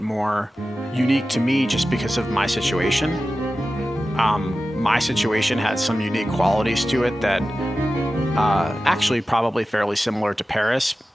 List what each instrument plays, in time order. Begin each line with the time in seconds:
0.57 grand piano G#2, cello G#3, violin F4
0.77 cello C4, grand piano C4
0.96 cello C#4, grand piano D#5
1.15 cello C4, grand piano C5
1.34 cello A#3, grand piano D#4, violin D#4
1.52 cello G#3, grand piano C4
1.71 grand piano C#2, cello F3, violin F4
1.91 cello G#3, grand piano A#3
2.08 cello A#3, violin F4, grand piano A#4
2.27 grand piano F4
2.45 grand piano A#3
2.64 grand piano C#3
2.82 grand piano C2, cello F4, violin G#4
3.01 grand piano C4, cello D#4
3.19 cello C#4, violin G4, grand piano G#4
3.38 cello C4, grand piano C5
3.57 grand piano C#2, cello A#3, violin F4
3.77 cello G#3, grand piano F4 A#4
3.96 grand piano D#2, cello G#3, violin G4
4.17 grand piano A#3
4.35 cello G3, violin G4, grand piano A#4
4.55 grand piano D#4, violin A#4
4.74 grand piano A#3, violin C5
4.94 grand piano A#2, violin A#4
5.13 grand piano G#2, cello G#3, violin D#4
5.32 grand piano C4, cello C4
5.51 cello C#4, violin F4, grand piano G#4
5.69 cello C4, grand piano C5
5.88 cello A#3, grand piano D#4, violin D#4
6.08 cello G#3, grand piano C4
6.26 grand piano C#2, cello F3, violin F4
6.46 cello G#3, grand piano A#3
6.64 cello A#3, violin C#4, grand piano F4
6.83 grand piano A#4
7.03 grand piano C#4
7.20 grand piano A#3
7.39 grand piano C2, cello G#3, violin D#4
7.58 cello C4, grand piano D#4 G#4
7.76 grand piano C#2, cello D#4, violin F4
7.95 cello C#4, grand piano F4 A#4
8.14 grand piano D#2, cello C4, violin G4
8.34 cello A#3, grand piano D#4 G4
8.54 grand piano G#2, cello G#3, violin G#4
8.74 grand piano C4
8.95 grand piano G#4